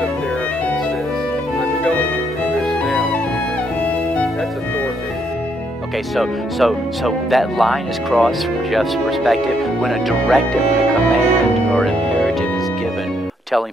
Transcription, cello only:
0, 0, Header, 1, 2, 480
1, 0, Start_track
1, 0, Key_signature, 4, "major"
1, 0, Tempo, 442152
1, 668, Time_signature, 2, 2, 24, 8
1, 4022, Tempo, 467654
1, 6427, Key_signature, 4, "minor"
1, 6902, Tempo, 452148
1, 9302, Tempo, 441826
1, 10262, Key_signature, 5, "major"
1, 12182, Tempo, 472813
1, 14087, End_track
2, 0, Start_track
2, 0, Title_t, "Cello"
2, 0, Program_c, 0, 42
2, 0, Note_on_c, 0, 69, 51
2, 180, Note_on_c, 0, 66, 49
2, 196, Note_off_c, 0, 69, 0
2, 666, Note_off_c, 0, 66, 0
2, 672, Note_on_c, 0, 71, 59
2, 1141, Note_off_c, 0, 71, 0
2, 1149, Note_on_c, 0, 71, 52
2, 1617, Note_off_c, 0, 71, 0
2, 1631, Note_on_c, 0, 69, 62
2, 2102, Note_on_c, 0, 66, 60
2, 2118, Note_off_c, 0, 69, 0
2, 2583, Note_on_c, 0, 68, 64
2, 2599, Note_off_c, 0, 66, 0
2, 3060, Note_on_c, 0, 64, 61
2, 3076, Note_off_c, 0, 68, 0
2, 3533, Note_off_c, 0, 64, 0
2, 3539, Note_on_c, 0, 63, 61
2, 4007, Note_off_c, 0, 63, 0
2, 4014, Note_on_c, 0, 64, 52
2, 4940, Note_off_c, 0, 64, 0
2, 4968, Note_on_c, 0, 66, 47
2, 5447, Note_on_c, 0, 68, 44
2, 5462, Note_off_c, 0, 66, 0
2, 5889, Note_off_c, 0, 68, 0
2, 5947, Note_on_c, 0, 71, 42
2, 6188, Note_on_c, 0, 69, 41
2, 6204, Note_off_c, 0, 71, 0
2, 6429, Note_off_c, 0, 69, 0
2, 6438, Note_on_c, 0, 56, 59
2, 6792, Note_on_c, 0, 57, 55
2, 6808, Note_off_c, 0, 56, 0
2, 6902, Note_on_c, 0, 59, 60
2, 6918, Note_off_c, 0, 57, 0
2, 7142, Note_on_c, 0, 61, 64
2, 7158, Note_off_c, 0, 59, 0
2, 7367, Note_off_c, 0, 61, 0
2, 7373, Note_on_c, 0, 60, 66
2, 7757, Note_on_c, 0, 56, 57
2, 7773, Note_off_c, 0, 60, 0
2, 7854, Note_off_c, 0, 56, 0
2, 7860, Note_on_c, 0, 54, 62
2, 8339, Note_on_c, 0, 61, 71
2, 8354, Note_off_c, 0, 54, 0
2, 8715, Note_on_c, 0, 63, 60
2, 8731, Note_off_c, 0, 61, 0
2, 8824, Note_on_c, 0, 65, 77
2, 8840, Note_off_c, 0, 63, 0
2, 9068, Note_on_c, 0, 66, 73
2, 9084, Note_off_c, 0, 65, 0
2, 9303, Note_off_c, 0, 66, 0
2, 9313, Note_on_c, 0, 64, 79
2, 9679, Note_on_c, 0, 63, 74
2, 9695, Note_off_c, 0, 64, 0
2, 9787, Note_off_c, 0, 63, 0
2, 9794, Note_on_c, 0, 61, 83
2, 10264, Note_on_c, 0, 58, 81
2, 10281, Note_off_c, 0, 61, 0
2, 10632, Note_on_c, 0, 59, 85
2, 10648, Note_off_c, 0, 58, 0
2, 10744, Note_on_c, 0, 61, 93
2, 10760, Note_off_c, 0, 59, 0
2, 10981, Note_off_c, 0, 61, 0
2, 10987, Note_on_c, 0, 63, 90
2, 11074, Note_off_c, 0, 63, 0
2, 11224, Note_on_c, 0, 61, 101
2, 11589, Note_on_c, 0, 63, 88
2, 11606, Note_off_c, 0, 61, 0
2, 11694, Note_on_c, 0, 64, 109
2, 11710, Note_off_c, 0, 63, 0
2, 11931, Note_off_c, 0, 64, 0
2, 11938, Note_on_c, 0, 66, 107
2, 12178, Note_on_c, 0, 58, 100
2, 12194, Note_off_c, 0, 66, 0
2, 12532, Note_on_c, 0, 59, 78
2, 12547, Note_off_c, 0, 58, 0
2, 12645, Note_on_c, 0, 61, 82
2, 12660, Note_off_c, 0, 59, 0
2, 13126, Note_off_c, 0, 61, 0
2, 13132, Note_on_c, 0, 54, 67
2, 13848, Note_off_c, 0, 54, 0
2, 14087, End_track
0, 0, End_of_file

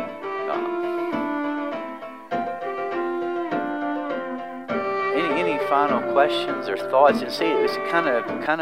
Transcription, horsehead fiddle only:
0, 0, Header, 1, 2, 480
1, 0, Start_track
1, 0, Tempo, 596421
1, 1861, Time_signature, 4, 2, 24, 8
1, 6809, End_track
2, 0, Start_track
2, 0, Title_t, "Horsehead fiddle"
2, 0, Program_c, 0, 110
2, 188, Note_on_c, 0, 67, 94
2, 428, Note_on_c, 0, 65, 89
2, 440, Note_off_c, 0, 67, 0
2, 896, Note_on_c, 0, 62, 93
2, 909, Note_off_c, 0, 65, 0
2, 1382, Note_on_c, 0, 60, 74
2, 1394, Note_off_c, 0, 62, 0
2, 1741, Note_off_c, 0, 60, 0
2, 2114, Note_on_c, 0, 67, 84
2, 2365, Note_on_c, 0, 65, 88
2, 2377, Note_off_c, 0, 67, 0
2, 2830, Note_on_c, 0, 62, 92
2, 2842, Note_off_c, 0, 65, 0
2, 3308, Note_on_c, 0, 60, 88
2, 3320, Note_off_c, 0, 62, 0
2, 3664, Note_off_c, 0, 60, 0
2, 3783, Note_on_c, 0, 67, 110
2, 4268, Note_on_c, 0, 69, 96
2, 4280, Note_off_c, 0, 67, 0
2, 4507, Note_on_c, 0, 67, 94
2, 4519, Note_off_c, 0, 69, 0
2, 4739, Note_on_c, 0, 65, 96
2, 4751, Note_off_c, 0, 67, 0
2, 5460, Note_off_c, 0, 65, 0
2, 5945, Note_on_c, 0, 69, 90
2, 6157, Note_on_c, 0, 67, 92
2, 6169, Note_off_c, 0, 69, 0
2, 6662, Note_on_c, 0, 62, 66
2, 6674, Note_off_c, 0, 67, 0
2, 6728, Note_on_c, 0, 65, 67
2, 6740, Note_off_c, 0, 62, 0
2, 6809, Note_off_c, 0, 65, 0
2, 6809, End_track
0, 0, End_of_file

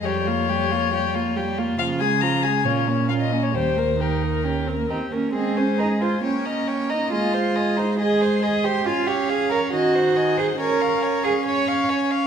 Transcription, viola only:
0, 0, Header, 1, 2, 480
1, 0, Start_track
1, 0, Key_signature, -4, "major"
1, 0, Tempo, 434153
1, 55, Time_signature, 4, 2, 24, 8
1, 3415, Tempo, 446761
1, 8215, Tempo, 434153
1, 13419, End_track
2, 0, Start_track
2, 0, Title_t, "Viola"
2, 0, Program_c, 0, 41
2, 56, Note_on_c, 0, 55, 36
2, 306, Note_on_c, 0, 58, 35
2, 323, Note_off_c, 0, 55, 0
2, 549, Note_on_c, 0, 55, 35
2, 566, Note_off_c, 0, 58, 0
2, 792, Note_on_c, 0, 58, 36
2, 808, Note_off_c, 0, 55, 0
2, 1029, Note_off_c, 0, 58, 0
2, 1034, Note_on_c, 0, 55, 37
2, 1271, Note_on_c, 0, 58, 38
2, 1288, Note_off_c, 0, 55, 0
2, 1506, Note_on_c, 0, 55, 36
2, 1523, Note_off_c, 0, 58, 0
2, 1750, Note_on_c, 0, 58, 39
2, 1767, Note_off_c, 0, 55, 0
2, 1980, Note_off_c, 0, 58, 0
2, 1987, Note_on_c, 0, 53, 39
2, 2222, Note_on_c, 0, 56, 34
2, 2238, Note_off_c, 0, 53, 0
2, 2462, Note_on_c, 0, 53, 35
2, 2479, Note_off_c, 0, 56, 0
2, 2698, Note_on_c, 0, 56, 33
2, 2715, Note_off_c, 0, 53, 0
2, 2934, Note_off_c, 0, 56, 0
2, 2939, Note_on_c, 0, 61, 32
2, 3177, Note_on_c, 0, 58, 30
2, 3194, Note_off_c, 0, 61, 0
2, 3414, Note_on_c, 0, 61, 28
2, 3430, Note_off_c, 0, 58, 0
2, 3655, Note_on_c, 0, 58, 26
2, 3671, Note_off_c, 0, 61, 0
2, 3896, Note_off_c, 0, 58, 0
2, 3903, Note_on_c, 0, 55, 27
2, 4143, Note_on_c, 0, 58, 26
2, 4159, Note_off_c, 0, 55, 0
2, 4376, Note_off_c, 0, 58, 0
2, 4382, Note_on_c, 0, 63, 37
2, 4873, Note_on_c, 0, 61, 33
2, 4889, Note_off_c, 0, 63, 0
2, 5112, Note_on_c, 0, 60, 30
2, 5129, Note_off_c, 0, 61, 0
2, 5234, Note_off_c, 0, 60, 0
2, 5245, Note_on_c, 0, 58, 27
2, 5354, Note_off_c, 0, 58, 0
2, 5360, Note_on_c, 0, 60, 32
2, 5595, Note_off_c, 0, 60, 0
2, 5606, Note_on_c, 0, 58, 28
2, 5838, Note_off_c, 0, 58, 0
2, 5844, Note_on_c, 0, 56, 37
2, 6753, Note_off_c, 0, 56, 0
2, 6796, Note_on_c, 0, 58, 35
2, 7744, Note_on_c, 0, 56, 44
2, 7760, Note_off_c, 0, 58, 0
2, 9653, Note_off_c, 0, 56, 0
2, 9659, Note_on_c, 0, 61, 42
2, 10616, Note_on_c, 0, 51, 46
2, 10632, Note_off_c, 0, 61, 0
2, 11573, Note_off_c, 0, 51, 0
2, 11579, Note_on_c, 0, 61, 49
2, 13419, Note_off_c, 0, 61, 0
2, 13419, End_track
0, 0, End_of_file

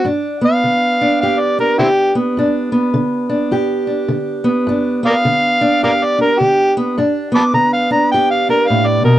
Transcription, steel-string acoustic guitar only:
0, 0, Header, 1, 2, 480
1, 0, Start_track
1, 0, Tempo, 575264
1, 46, Time_signature, 4, 2, 24, 8
1, 7666, End_track
2, 0, Start_track
2, 0, Title_t, "Steel-string acoustic guitar"
2, 0, Program_c, 0, 25
2, 37, Note_on_c, 0, 43, 61
2, 43, Note_on_c, 0, 62, 57
2, 345, Note_on_c, 0, 59, 54
2, 485, Note_off_c, 0, 43, 0
2, 531, Note_on_c, 0, 50, 61
2, 842, Note_off_c, 0, 62, 0
2, 845, Note_on_c, 0, 62, 57
2, 972, Note_off_c, 0, 50, 0
2, 1026, Note_on_c, 0, 43, 57
2, 1028, Note_on_c, 0, 67, 58
2, 1319, Note_off_c, 0, 62, 0
2, 1323, Note_on_c, 0, 62, 50
2, 1460, Note_off_c, 0, 43, 0
2, 1493, Note_on_c, 0, 50, 53
2, 1792, Note_off_c, 0, 59, 0
2, 1795, Note_on_c, 0, 59, 57
2, 1933, Note_off_c, 0, 50, 0
2, 1978, Note_on_c, 0, 43, 62
2, 1987, Note_off_c, 0, 62, 0
2, 1990, Note_on_c, 0, 62, 57
2, 2266, Note_off_c, 0, 59, 0
2, 2270, Note_on_c, 0, 59, 60
2, 2416, Note_off_c, 0, 43, 0
2, 2451, Note_on_c, 0, 50, 68
2, 2745, Note_off_c, 0, 62, 0
2, 2749, Note_on_c, 0, 62, 56
2, 2892, Note_off_c, 0, 50, 0
2, 2931, Note_on_c, 0, 43, 57
2, 2933, Note_off_c, 0, 67, 0
2, 2936, Note_on_c, 0, 67, 63
2, 3226, Note_off_c, 0, 62, 0
2, 3229, Note_on_c, 0, 62, 47
2, 3373, Note_off_c, 0, 43, 0
2, 3408, Note_on_c, 0, 50, 61
2, 3702, Note_off_c, 0, 59, 0
2, 3706, Note_on_c, 0, 59, 62
2, 3851, Note_off_c, 0, 50, 0
2, 3895, Note_on_c, 0, 43, 71
2, 3908, Note_off_c, 0, 62, 0
2, 3911, Note_on_c, 0, 62, 54
2, 4193, Note_off_c, 0, 59, 0
2, 4197, Note_on_c, 0, 59, 59
2, 4334, Note_off_c, 0, 43, 0
2, 4380, Note_on_c, 0, 50, 76
2, 4679, Note_off_c, 0, 62, 0
2, 4683, Note_on_c, 0, 62, 54
2, 4816, Note_off_c, 0, 50, 0
2, 4865, Note_on_c, 0, 43, 63
2, 4866, Note_off_c, 0, 67, 0
2, 4869, Note_on_c, 0, 67, 62
2, 5150, Note_off_c, 0, 62, 0
2, 5160, Note_on_c, 0, 62, 47
2, 5299, Note_off_c, 0, 43, 0
2, 5344, Note_on_c, 0, 50, 64
2, 5626, Note_off_c, 0, 59, 0
2, 5648, Note_on_c, 0, 59, 59
2, 5778, Note_off_c, 0, 50, 0
2, 5797, Note_off_c, 0, 62, 0
2, 5801, Note_off_c, 0, 59, 0
2, 5820, Note_on_c, 0, 43, 66
2, 5826, Note_on_c, 0, 62, 55
2, 6106, Note_on_c, 0, 59, 54
2, 6255, Note_off_c, 0, 43, 0
2, 6288, Note_on_c, 0, 50, 69
2, 6584, Note_off_c, 0, 62, 0
2, 6597, Note_on_c, 0, 62, 54
2, 6728, Note_off_c, 0, 50, 0
2, 6791, Note_off_c, 0, 67, 0
2, 6793, Note_on_c, 0, 43, 59
2, 6794, Note_on_c, 0, 67, 62
2, 7065, Note_off_c, 0, 62, 0
2, 7083, Note_on_c, 0, 62, 47
2, 7220, Note_off_c, 0, 43, 0
2, 7261, Note_on_c, 0, 45, 65
2, 7539, Note_off_c, 0, 45, 0
2, 7542, Note_on_c, 0, 47, 63
2, 7666, Note_off_c, 0, 47, 0
2, 7666, Note_off_c, 0, 59, 0
2, 7666, Note_off_c, 0, 62, 0
2, 7666, Note_off_c, 0, 67, 0
2, 7666, End_track
0, 0, End_of_file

